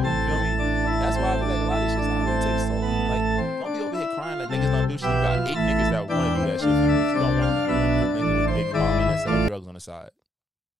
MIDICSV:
0, 0, Header, 1, 2, 480
1, 0, Start_track
1, 0, Key_signature, 0, "minor"
1, 0, Tempo, 1107011
1, 25, Time_signature, 4, 2, 24, 8
1, 1944, Tempo, 1063830
1, 4200, End_track
2, 0, Start_track
2, 0, Title_t, "Pipe organ"
2, 0, Program_c, 0, 19
2, 18, Note_on_c, 0, 45, 77
2, 18, Note_on_c, 0, 60, 67
2, 18, Note_on_c, 0, 81, 81
2, 21, Note_on_c, 0, 33, 76
2, 169, Note_off_c, 0, 60, 0
2, 258, Note_on_c, 0, 62, 78
2, 364, Note_off_c, 0, 62, 0
2, 377, Note_on_c, 0, 64, 74
2, 483, Note_off_c, 0, 64, 0
2, 500, Note_on_c, 0, 60, 77
2, 605, Note_off_c, 0, 60, 0
2, 614, Note_on_c, 0, 62, 67
2, 722, Note_off_c, 0, 62, 0
2, 742, Note_on_c, 0, 64, 67
2, 847, Note_off_c, 0, 64, 0
2, 860, Note_on_c, 0, 62, 66
2, 966, Note_off_c, 0, 62, 0
2, 983, Note_on_c, 0, 60, 71
2, 1133, Note_off_c, 0, 60, 0
2, 1224, Note_on_c, 0, 59, 61
2, 1328, Note_off_c, 0, 59, 0
2, 1346, Note_on_c, 0, 57, 59
2, 1449, Note_off_c, 0, 57, 0
2, 1465, Note_on_c, 0, 60, 71
2, 1467, Note_off_c, 0, 81, 0
2, 1468, Note_off_c, 0, 45, 0
2, 1469, Note_off_c, 0, 33, 0
2, 1569, Note_off_c, 0, 60, 0
2, 1584, Note_on_c, 0, 62, 65
2, 1689, Note_off_c, 0, 62, 0
2, 1709, Note_on_c, 0, 64, 67
2, 1811, Note_off_c, 0, 64, 0
2, 1830, Note_on_c, 0, 65, 71
2, 1930, Note_off_c, 0, 65, 0
2, 1952, Note_on_c, 0, 36, 71
2, 1953, Note_on_c, 0, 69, 77
2, 1954, Note_on_c, 0, 48, 79
2, 2100, Note_off_c, 0, 36, 0
2, 2100, Note_off_c, 0, 69, 0
2, 2101, Note_off_c, 0, 48, 0
2, 2190, Note_on_c, 0, 35, 86
2, 2190, Note_on_c, 0, 47, 78
2, 2190, Note_on_c, 0, 76, 97
2, 2191, Note_on_c, 0, 67, 85
2, 2293, Note_off_c, 0, 67, 0
2, 2312, Note_on_c, 0, 65, 82
2, 2338, Note_off_c, 0, 35, 0
2, 2338, Note_off_c, 0, 47, 0
2, 2339, Note_off_c, 0, 76, 0
2, 2414, Note_off_c, 0, 65, 0
2, 2425, Note_on_c, 0, 81, 91
2, 2427, Note_on_c, 0, 33, 81
2, 2428, Note_on_c, 0, 64, 87
2, 2429, Note_on_c, 0, 45, 87
2, 2575, Note_off_c, 0, 81, 0
2, 2576, Note_off_c, 0, 33, 0
2, 2576, Note_off_c, 0, 64, 0
2, 2577, Note_off_c, 0, 45, 0
2, 2671, Note_on_c, 0, 52, 82
2, 2672, Note_on_c, 0, 62, 76
2, 2673, Note_on_c, 0, 40, 68
2, 2674, Note_on_c, 0, 79, 86
2, 2773, Note_off_c, 0, 62, 0
2, 2790, Note_on_c, 0, 60, 71
2, 2819, Note_off_c, 0, 52, 0
2, 2820, Note_off_c, 0, 40, 0
2, 2821, Note_off_c, 0, 79, 0
2, 2892, Note_off_c, 0, 60, 0
2, 2907, Note_on_c, 0, 38, 77
2, 2907, Note_on_c, 0, 77, 90
2, 2909, Note_on_c, 0, 50, 75
2, 2909, Note_on_c, 0, 62, 75
2, 3011, Note_off_c, 0, 77, 0
2, 3029, Note_on_c, 0, 76, 92
2, 3056, Note_off_c, 0, 38, 0
2, 3058, Note_off_c, 0, 50, 0
2, 3132, Note_off_c, 0, 76, 0
2, 3148, Note_on_c, 0, 48, 81
2, 3149, Note_on_c, 0, 74, 89
2, 3150, Note_on_c, 0, 36, 77
2, 3252, Note_off_c, 0, 74, 0
2, 3267, Note_on_c, 0, 77, 86
2, 3297, Note_off_c, 0, 48, 0
2, 3298, Note_off_c, 0, 36, 0
2, 3371, Note_off_c, 0, 77, 0
2, 3389, Note_on_c, 0, 35, 80
2, 3389, Note_on_c, 0, 47, 77
2, 3389, Note_on_c, 0, 76, 105
2, 3537, Note_off_c, 0, 35, 0
2, 3537, Note_off_c, 0, 47, 0
2, 3537, Note_off_c, 0, 76, 0
2, 3625, Note_on_c, 0, 45, 82
2, 3625, Note_on_c, 0, 74, 91
2, 3626, Note_on_c, 0, 33, 84
2, 3729, Note_off_c, 0, 74, 0
2, 3732, Note_off_c, 0, 62, 0
2, 3746, Note_on_c, 0, 72, 92
2, 3774, Note_off_c, 0, 33, 0
2, 3774, Note_off_c, 0, 45, 0
2, 3848, Note_off_c, 0, 72, 0
2, 3863, Note_on_c, 0, 32, 85
2, 3864, Note_on_c, 0, 44, 78
2, 3866, Note_on_c, 0, 64, 81
2, 3866, Note_on_c, 0, 74, 104
2, 3968, Note_off_c, 0, 74, 0
2, 3982, Note_on_c, 0, 76, 90
2, 4012, Note_off_c, 0, 32, 0
2, 4013, Note_off_c, 0, 44, 0
2, 4014, Note_off_c, 0, 64, 0
2, 4086, Note_off_c, 0, 76, 0
2, 4103, Note_on_c, 0, 33, 87
2, 4104, Note_on_c, 0, 65, 86
2, 4105, Note_on_c, 0, 45, 85
2, 4105, Note_on_c, 0, 74, 108
2, 4200, Note_off_c, 0, 33, 0
2, 4200, Note_off_c, 0, 45, 0
2, 4200, Note_off_c, 0, 65, 0
2, 4200, Note_off_c, 0, 74, 0
2, 4200, End_track
0, 0, End_of_file